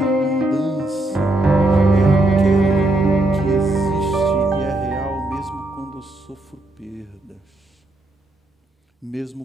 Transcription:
Already playing: D#3 G3 C4 D#4
0.02 C4
0.41 D#4
0.79 C4
1.12 G1 G3
1.44 D2
1.73 G2
2.04 D3
2.36 G3
2.70 A#3
3.04 D4
3.38 G4
3.75 A#4
4.13 D5
4.51 G5
4.91 A#5
5.32 D6

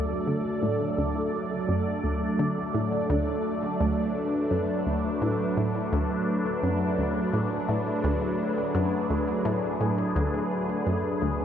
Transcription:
Already playing: D2 F#3 A3 D4 A4 D5
0.27 D3
0.63 A2
0.98 D2
1.69 F#2
2.04 D2
2.39 D3
2.74 A2
3.10 D2
3.80 D2 B4
4.51 F#2
4.87 D2
5.22 A2
5.57 A2
5.93 D2
6.43 G#4
6.63 F#2
6.98 D2
7.33 A2
7.69 A2
8.04 D2
8.75 F#2
9.10 D2
9.45 A2
9.81 A2
10.16 D2
10.86 F#2
11.22 D2

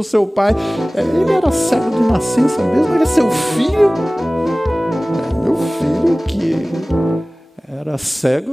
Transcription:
0.49 A1 G4, kick
0.54 E4
0.76 E3 C4 F#4 A4, snare
0.87 snare
0.99 E2 E4 B4, snare
1.25 E3 C4 A4 C5, snare
1.45 A1 E4 B4, kick
1.68 E3 C4 F#4, snare
1.73 A4
1.80 snare
1.89 E3 C4 A4 C5, snare
2.01 snare
2.09 B1 F#4 B4, kick
2.37 D#3 B3 F#4 A4, snare
2.47 snare
2.56 F#2 F#4 B4, snare
2.84 D#3 B3 A4, snare
2.89 F#4
3.05 B1 B4, kick
3.09 F#4
3.29 D#3 B3, snare
3.37 snare
3.47 D#3 F#4, snare
3.52 B3 D#4
3.57 snare
3.69 A1 G4, kick
3.75 E4
3.94 E3 C4 A4, snare
4.02 F#4, snare
4.16 E2 B4, snare
4.23 E4
4.44 E3 C4 C5, snare
4.50 A4
4.65 A1 B4, kick
4.71 E4
4.88 E3 A4, snare
4.92 C4 E4
5.00 snare
5.08 E3 C4
5.12 snare
5.21 snare
5.31 A1 E4 A4, kick
5.57 E3 C4, snare
5.70 snare
5.80 E2, snare
5.93 snare
6.05 E3 C4, snare
6.18 snare
6.26 A1, kick
6.38 snare
6.51 E3 C4, snare
6.63 snare
6.70 E3 C4, snare
6.81 snare
6.88 A1 E3 C4 A4, kick
6.95 E4

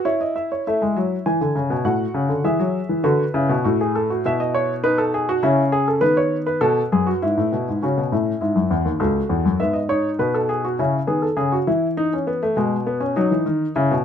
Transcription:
0.05 E4 C#5
0.21 D#5
0.36 E5
0.52 C#5
0.67 A3 E4 E5
0.82 G#3
0.96 F#3
1.26 E3 G#5
1.41 D3
1.55 C#3
1.70 B2
1.85 A2 F#4 F#5
2.14 C#3
2.29 D3
2.44 E3 G#4 E5
2.59 F#3
2.89 E3
3.04 D3 F#4 B4
3.34 C#3 E4
3.49 B2
3.64 A2 F#4
3.81 G#4
3.95 A4
4.10 F#4
4.25 B2 E4 E5
4.40 D#5
4.54 C#5
4.84 D#4 B4
4.98 A4
5.14 G#4
5.29 F#4
5.43 C#3 C#4 E4
5.72 G#4
5.88 A4
6.01 D#3 B3 B4
6.17 C#5
6.46 B4
6.61 B2 A4
6.92 F#2 G#4
7.07 F#4
7.22 G#2 E4
7.37 A2
7.53 B2
7.68 G#2
7.83 C#3 C#4 F#4
7.98 B2
8.12 A2 E4
8.41 G#2 E4
8.56 F#2
8.71 E2
8.85 D#2
9.00 C#2 F#4 A4
9.29 E2
9.45 F#2
9.60 G#2 B3 E5
9.73 D#5
9.89 D#4 C#5
10.19 B2 B4
10.34 A4
10.49 G#4
10.65 F#4
10.79 C#3 C#4 E4
11.07 D#3 B3 G#4
11.22 A4
11.37 C#3 G#4
11.52 F#4
11.67 E3 E4
11.97 D#4
12.13 C#4
12.27 B3
12.43 A3
12.57 B2 G#3
12.87 B3
13.00 C#4
13.16 F#3 D#4
13.31 E3
13.46 D#3
13.76 C#3 E4
13.91 B2

